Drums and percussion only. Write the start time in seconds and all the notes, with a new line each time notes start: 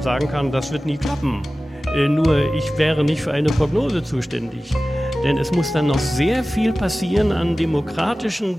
0.21 ride
0.62 ride
1.03 snare, ride
1.44 ride
1.84 kick, ride
2.25 kick, ride
2.67 ride
3.08 ride
3.48 snare, ride
3.89 ride
4.31 ride
4.71 kick, ride
5.12 ride
5.53 ride
5.94 snare, ride
6.35 ride
6.76 kick, ride
7.16 kick, ride
7.58 ride
7.99 ride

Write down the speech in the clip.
sagen kann, das wird nie klappen. Äh, Nur ich wäre nicht für eine Prognose zuständig. Denn es muss dann noch sehr viel passieren an demokratischen